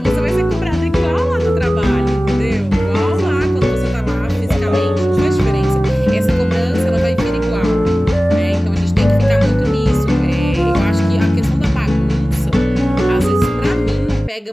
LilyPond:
<<
  \new Staff \with { instrumentName = "Alto flute" } { \time 4/4 \key fis \minor \tempo 4 = 135 gis'8 fis'8 e'4. r8 a'8 gis'8 | g'4. r8 ais'8 a'8 fis'4~ | fis'8 r4. gis'4 fis'4 | g'4 c''4 b'4 c''4 |
bes'4 a'4 d''4 r4 | d''8 cis''8 b'8 a'8 gis'8 b8 d'8 eis'8 | e'4. r2 r8 | r8 cis'8 fis'8 gis'4 r4. | }
  \new Staff \with { instrumentName = "Nylon-string guitar" } { \time 4/4 \key fis \minor << { <cis' gis' b'>4. r8 <cis' gis' b'>2 | <b e' g'>8 r8 <b e' g'>8 r8 <d' e' ais'>8 <d' e' ais'>4. | <d' a' cis''>8 r8 <d' a' cis''>4 r8 <d' a' cis''>4 <dis bes d'>8~ | <dis bes d'>4. <a ees'>4. <a ees' ges'>8 r8 |
<f d'>4 <f a d'>4 r8 <f a d'>4. | <fis b d'>8 r8 <fis b d'>8 r8 <eis b d'>8 <eis b d'>4. | <e a cis'>4 <e a cis'>4. <e a cis'>4. | <d' a' cis''>4 <d' a' cis''>8 r8 <d' aes' c''>8 <d' aes' c''>4. | } \\ { a2 e2 | cis2 fis2 | b2 fis2 | c2 f2 |
bes,2 f,2 | gis,2 cis2 | fis,2 cis2 | b2 bes2 | } >> }
  \new Staff \with { instrumentName = "Fingered electric bass" } { \clef bass \time 4/4 \key fis \minor a,,4. e,8 e,2 | cis,4. g,8 fis,2 | b,,4. fis,8 fis,2 | c,4. g,8 f,2 |
bes,,4. f,8 f,2 | gis,,4. d,8 cis,2 | fis,4. cis,8 cis,2 | b,,4. fis,8 bes,,4 g,,8 aes,,8 | }
  \new DrumStaff \with { instrumentName = "Drums" } \drummode { \time 4/4 <bd ss sn>8 sn8 sn8 <bd sn>8 <bd ss sn>8 sn8 sn8 <bd sn>8 | <bd ss sn>8 sn8 <ss sn>8 <bd sn>8 <bd sn>8 <ss sn>8 sn8 <bd sn>8 | <bd ss sn>8 sn8 sn8 <bd sn>8 <bd ss sn>8 sn8 sn8 <bd sn>8 | <bd ss sn>8 sn8 <ss sn>8 <bd sn>8 <bd sn>8 <ss sn>8 sn8 <bd sn>8 |
<bd ss sn>8 sn8 sn8 <bd sn>8 <bd ss sn>8 sn8 sn8 <bd sn>8 | <bd ss sn>8 sn8 <ss sn>8 <bd sn>8 <bd sn>8 <ss sn>8 sn8 <bd sn>8 | <bd ss sn>8 sn8 sn8 <bd sn>8 <bd ss sn>8 sn8 sn8 <bd sn>8 | <bd ss sn>8 sn8 <ss sn>8 <bd sn>8 <bd sn>8 <ss sn>8 sn8 <bd sn>8 | }
>>